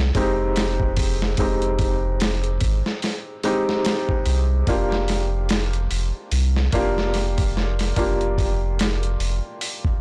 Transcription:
Already playing: C2 G#3 C4 D#4 G4
0.15 F1 G#3 C4 D#4 G4, kick, open hi-hat
0.56 snare, open hi-hat
0.80 kick
0.96 kick, open hi-hat
1.22 snare
1.37 F1 G#3 C4 D#4 G4, kick, open hi-hat
1.62 closed hi-hat
1.79 kick, open hi-hat
2.20 snare, open hi-hat
2.44 closed hi-hat
2.61 G#1, kick, open hi-hat
2.86 snare
3.02 snare, open hi-hat
3.43 G#3 C4 D#4 G4, open hi-hat
3.69 snare
3.85 snare, open hi-hat
4.09 kick
4.26 C2, open hi-hat
4.67 F1 A#3 D4 F4 G4, kick, open hi-hat
4.92 snare
5.08 snare, open hi-hat
5.49 snare, open hi-hat
5.73 closed hi-hat
5.91 F1, open hi-hat
6.31 C2, open hi-hat
6.56 snare
6.72 F1 A#3 D4 F4 G4, kick, open hi-hat
6.98 snare
7.14 snare, open hi-hat
7.38 kick, open hi-hat
7.57 snare
7.79 snare, open hi-hat
7.96 F1 A#3 D4 F4 G4, kick, open hi-hat
8.21 closed hi-hat
8.38 kick, open hi-hat
8.79 snare, open hi-hat
9.03 closed hi-hat
9.20 F1, open hi-hat
9.61 open hi-hat
9.85 kick

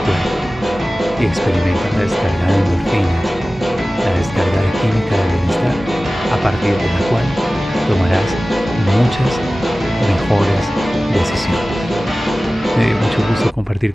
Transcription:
Already playing: F#4 F#5
0.05 E1 E2 B2 E3, kick, crash
0.23 E1 E2 B2, snare
0.42 E1 E2 B2, kick, open hi-hat
0.59 E1 E2 B2, snare
0.78 A1 A2 E3 A3 E4, kick, open hi-hat
0.83 E5
0.96 A1 A2 E3, snare
1.16 C#2 A2 E3 C#4 C#5, kick, open hi-hat
1.32 A1 A2 C#4 C#5
1.36 E3, snare
1.47 D4 D5
1.54 D2 D3 A3 D4, kick, open hi-hat
1.71 D3 A3 C#4 C#5, snare
1.84 B3 B4
1.91 D2 D3 A3, kick, open hi-hat
1.95 A3 A4
2.09 A1 A2 E3 A3 C#4, snare
2.13 C#5
2.28 A1 A2 E3, kick, open hi-hat
2.48 A1 A2 E3, snare
2.65 A2 E3, kick, open hi-hat
2.85 A1 A2 E3 F#4 F#5, snare
3.03 E1 E2 B2 E3, kick, open hi-hat
3.22 E1 E2 B2, snare
3.40 E1 E2 B2, kick, open hi-hat
3.60 E1 E2 B2, snare
3.77 A1 A2 E3 A3 E4 E5, kick, open hi-hat
3.96 A1 A2 E3, snare
4.15 C#2 A2 E3 C#4 C#5, kick, open hi-hat
4.30 A1 C#4 C#5
4.34 A2 E3, snare
4.42 D4 D5
4.53 D2 D3 A3 D4, kick, open hi-hat
4.67 C#4 C#5
4.73 D3 A3, snare
4.78 B3 B4
4.90 G#1 D3 A3 A4, kick, open hi-hat
5.10 A1 A2 E3 A3 C#4 C#5, snare
5.29 A1 A2 E3, kick, open hi-hat
5.48 A1 A2 E3, snare
5.66 A2 E3, kick, snare
5.85 A1 A2 E3 F#4 F#5, snare
6.04 E1 E2 B2 E3 G#3 B3 E4, kick, crash
6.23 E1 E2 B2, snare
6.42 E1 E2 B2, kick, open hi-hat
6.61 B1 E2 B2 G#3 B3 E4, snare
6.65 E3
6.80 A1 A2 E3 A3 C#4 E4 E5, kick, open hi-hat
6.84 E4
6.98 A1 A2 E3, snare
7.17 C#2 A2 E3 C#4 C#5, kick, open hi-hat
7.31 C#4 C#5
7.36 C#2 A2 E3 A3 C#4 E4, snare
7.44 D4 D5
7.53 D2 D3 A3 D4, kick, open hi-hat
7.57 A3 D4 F#4
7.70 D3 A3 C#4 C#5
7.74 snare
7.82 B3 B4
7.92 D2 D3 A3 A4, kick, open hi-hat
8.11 A1 A2 E3 A3 C#4 E4 C#5, snare
8.30 A1 A2 E3, kick, open hi-hat
8.49 A1 A2 E3, snare
8.66 A2 E3 A3, kick, open hi-hat
8.71 C#4 E4
8.86 A1 A2 E3 F#4 F#5, snare
9.05 E1 E2 B2 E3 G#3 B3 E4, kick, open hi-hat
9.24 E1 E2 B2, snare
9.43 E1 E2 B2, kick, open hi-hat
9.56 E5
9.62 E1 E2 B2 G#3 B3 E4, snare
9.66 E3
9.80 A1 A2 E3 A3 C#4 E4 E5, kick, open hi-hat
9.85 E4
9.99 A1 A2 E3, snare
10.18 C#2 A2 E3 C#4 C#5, kick, open hi-hat
10.33 A1 C#4 C#5
10.37 A2 E3 A3 C#4 E4, snare
10.43 D4 D5
10.54 D2 D3 A3 C#4 D4 F#4 C#5, kick, open hi-hat
10.75 D3 A3, snare
10.85 D4 D5
10.93 D2 D3 A3, kick, open hi-hat
11.11 E1 E2 B2 E3 E4 E5, snare
11.31 A1 A2 E3 A3 C#4 E4, kick, open hi-hat
11.49 A1 A2 E3, snare
11.69 A2 E3, kick, snare
11.87 A1 A2 E3 A3 C#4 E4, snare
12.06 D2 D3 F#3 A3 D4, kick, crash
12.25 D2 D3 A3, snare
12.44 D2 D3 A3, kick, ride
12.62 D2 D3 A3 D4 A4, snare
12.81 D2 D3 A3, kick, ride
12.99 D3 A3 C5, snare
13.10 kick
13.18 A1 D3 A3 D4, kick, ride
13.38 D3 A3 D5, snare
13.47 kick

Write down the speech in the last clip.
cuerpo y experimenta la descarga de endorfinas, la descarga de química de bienestar, a partir de la cual tomarás muchas mejores decisiones. Me dio mucho gusto compartir